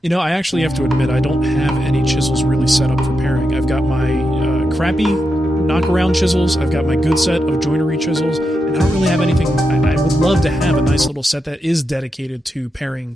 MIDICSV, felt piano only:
0, 0, Header, 1, 2, 480
1, 0, Start_track
1, 0, Key_signature, -3, "minor"
1, 0, Tempo, 517241
1, 488, Time_signature, 4, 2, 24, 8
1, 10280, End_track
2, 0, Start_track
2, 0, Title_t, "Felt piano"
2, 0, Program_c, 0, 0
2, 486, Note_on_c, 0, 60, 61
2, 601, Note_off_c, 0, 60, 0
2, 602, Note_on_c, 0, 62, 57
2, 636, Control_c, 0, 64, 127
2, 718, Note_on_c, 0, 63, 58
2, 719, Note_off_c, 0, 62, 0
2, 836, Note_on_c, 0, 67, 71
2, 837, Note_off_c, 0, 63, 0
2, 956, Note_off_c, 0, 67, 0
2, 956, Note_on_c, 0, 60, 63
2, 1030, Note_off_c, 0, 60, 0
2, 1080, Note_on_c, 0, 62, 62
2, 1197, Note_on_c, 0, 63, 76
2, 1198, Note_off_c, 0, 62, 0
2, 1271, Note_off_c, 0, 63, 0
2, 1316, Note_on_c, 0, 67, 51
2, 1436, Note_off_c, 0, 67, 0
2, 1437, Note_on_c, 0, 60, 63
2, 1557, Note_off_c, 0, 60, 0
2, 1561, Note_on_c, 0, 62, 54
2, 1678, Note_on_c, 0, 63, 58
2, 1679, Note_off_c, 0, 62, 0
2, 1797, Note_off_c, 0, 63, 0
2, 1799, Note_on_c, 0, 67, 80
2, 1918, Note_off_c, 0, 67, 0
2, 1919, Note_on_c, 0, 60, 70
2, 1992, Note_off_c, 0, 60, 0
2, 2041, Note_on_c, 0, 62, 61
2, 2158, Note_off_c, 0, 62, 0
2, 2165, Note_on_c, 0, 63, 80
2, 2235, Note_off_c, 0, 63, 0
2, 2283, Note_on_c, 0, 67, 63
2, 2399, Note_off_c, 0, 67, 0
2, 2403, Note_on_c, 0, 60, 67
2, 2520, Note_off_c, 0, 60, 0
2, 2523, Note_on_c, 0, 62, 61
2, 2640, Note_off_c, 0, 62, 0
2, 2640, Note_on_c, 0, 63, 57
2, 2758, Note_off_c, 0, 63, 0
2, 2763, Note_on_c, 0, 67, 74
2, 2879, Note_off_c, 0, 67, 0
2, 2880, Note_on_c, 0, 60, 62
2, 2952, Note_off_c, 0, 60, 0
2, 3001, Note_on_c, 0, 62, 61
2, 3118, Note_off_c, 0, 62, 0
2, 3119, Note_on_c, 0, 63, 81
2, 3192, Note_off_c, 0, 63, 0
2, 3238, Note_on_c, 0, 67, 55
2, 3357, Note_off_c, 0, 67, 0
2, 3361, Note_on_c, 0, 60, 64
2, 3478, Note_off_c, 0, 60, 0
2, 3480, Note_on_c, 0, 62, 60
2, 3598, Note_off_c, 0, 62, 0
2, 3603, Note_on_c, 0, 63, 64
2, 3719, Note_off_c, 0, 63, 0
2, 3722, Note_on_c, 0, 67, 90
2, 3839, Note_off_c, 0, 67, 0
2, 3841, Note_on_c, 0, 60, 70
2, 3913, Note_off_c, 0, 60, 0
2, 3964, Note_on_c, 0, 62, 63
2, 4080, Note_off_c, 0, 62, 0
2, 4081, Note_on_c, 0, 63, 84
2, 4153, Note_off_c, 0, 63, 0
2, 4203, Note_on_c, 0, 67, 61
2, 4319, Note_off_c, 0, 67, 0
2, 4324, Note_on_c, 0, 58, 67
2, 4340, Control_c, 0, 64, 0
2, 4440, Note_off_c, 0, 58, 0
2, 4448, Note_on_c, 0, 63, 61
2, 4484, Control_c, 0, 64, 127
2, 4562, Note_off_c, 0, 63, 0
2, 4567, Note_on_c, 0, 67, 59
2, 4682, Note_off_c, 0, 67, 0
2, 4687, Note_on_c, 0, 70, 83
2, 4802, Note_off_c, 0, 70, 0
2, 4809, Note_on_c, 0, 58, 70
2, 4877, Note_off_c, 0, 58, 0
2, 4932, Note_on_c, 0, 63, 69
2, 5044, Note_off_c, 0, 63, 0
2, 5047, Note_on_c, 0, 67, 78
2, 5116, Note_off_c, 0, 67, 0
2, 5165, Note_on_c, 0, 70, 61
2, 5281, Note_off_c, 0, 70, 0
2, 5285, Note_on_c, 0, 58, 67
2, 5400, Note_off_c, 0, 58, 0
2, 5410, Note_on_c, 0, 63, 61
2, 5523, Note_off_c, 0, 63, 0
2, 5531, Note_on_c, 0, 67, 68
2, 5644, Note_off_c, 0, 67, 0
2, 5647, Note_on_c, 0, 70, 90
2, 5761, Note_off_c, 0, 70, 0
2, 5768, Note_on_c, 0, 58, 71
2, 5836, Note_off_c, 0, 58, 0
2, 5887, Note_on_c, 0, 63, 63
2, 6002, Note_off_c, 0, 63, 0
2, 6006, Note_on_c, 0, 67, 82
2, 6075, Note_off_c, 0, 67, 0
2, 6125, Note_on_c, 0, 70, 67
2, 6241, Note_off_c, 0, 70, 0
2, 6244, Note_on_c, 0, 58, 66
2, 6358, Note_on_c, 0, 63, 64
2, 6360, Note_off_c, 0, 58, 0
2, 6477, Note_off_c, 0, 63, 0
2, 6482, Note_on_c, 0, 67, 69
2, 6599, Note_off_c, 0, 67, 0
2, 6605, Note_on_c, 0, 70, 82
2, 6720, Note_off_c, 0, 70, 0
2, 6723, Note_on_c, 0, 58, 70
2, 6794, Note_off_c, 0, 58, 0
2, 6847, Note_on_c, 0, 63, 65
2, 6962, Note_off_c, 0, 63, 0
2, 6965, Note_on_c, 0, 67, 81
2, 7035, Note_off_c, 0, 67, 0
2, 7081, Note_on_c, 0, 70, 59
2, 7198, Note_off_c, 0, 70, 0
2, 7200, Note_on_c, 0, 58, 71
2, 7318, Note_off_c, 0, 58, 0
2, 7326, Note_on_c, 0, 63, 65
2, 7441, Note_off_c, 0, 63, 0
2, 7444, Note_on_c, 0, 67, 69
2, 7560, Note_off_c, 0, 67, 0
2, 7571, Note_on_c, 0, 70, 95
2, 7683, Note_off_c, 0, 70, 0
2, 7685, Note_on_c, 0, 58, 72
2, 7755, Note_off_c, 0, 58, 0
2, 7810, Note_on_c, 0, 63, 67
2, 7923, Note_off_c, 0, 63, 0
2, 7926, Note_on_c, 0, 67, 86
2, 7995, Note_off_c, 0, 67, 0
2, 8048, Note_on_c, 0, 70, 69
2, 8162, Note_off_c, 0, 70, 0
2, 8164, Note_on_c, 0, 60, 70
2, 8180, Control_c, 0, 64, 0
2, 8280, Note_off_c, 0, 60, 0
2, 8287, Note_on_c, 0, 62, 65
2, 8339, Control_c, 0, 64, 127
2, 8401, Note_off_c, 0, 62, 0
2, 8409, Note_on_c, 0, 63, 64
2, 8521, Note_on_c, 0, 67, 83
2, 8522, Note_off_c, 0, 63, 0
2, 8638, Note_off_c, 0, 67, 0
2, 8647, Note_on_c, 0, 60, 73
2, 8716, Note_off_c, 0, 60, 0
2, 8771, Note_on_c, 0, 62, 69
2, 8883, Note_off_c, 0, 62, 0
2, 8887, Note_on_c, 0, 63, 86
2, 8956, Note_off_c, 0, 63, 0
2, 9012, Note_on_c, 0, 67, 64
2, 9124, Note_off_c, 0, 67, 0
2, 9130, Note_on_c, 0, 60, 74
2, 9243, Note_off_c, 0, 60, 0
2, 9244, Note_on_c, 0, 62, 61
2, 9360, Note_off_c, 0, 62, 0
2, 9370, Note_on_c, 0, 63, 72
2, 9483, Note_off_c, 0, 63, 0
2, 9487, Note_on_c, 0, 67, 95
2, 9602, Note_off_c, 0, 67, 0
2, 9602, Note_on_c, 0, 60, 72
2, 9673, Note_off_c, 0, 60, 0
2, 9723, Note_on_c, 0, 62, 69
2, 9839, Note_off_c, 0, 62, 0
2, 9843, Note_on_c, 0, 63, 87
2, 9914, Note_off_c, 0, 63, 0
2, 9965, Note_on_c, 0, 67, 70
2, 10080, Note_off_c, 0, 67, 0
2, 10082, Note_on_c, 0, 60, 74
2, 10199, Note_off_c, 0, 60, 0
2, 10204, Note_on_c, 0, 62, 65
2, 10280, Note_off_c, 0, 62, 0
2, 10280, End_track
0, 0, End_of_file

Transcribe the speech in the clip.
You know, I actually have to admit, I don't have any chisels really set up for paring. I've got my uh, crappy knockaround chisels. I've got my good set of joinery chisels, and I don't really have anything. I, I would love to have a nice little set that is dedicated to paring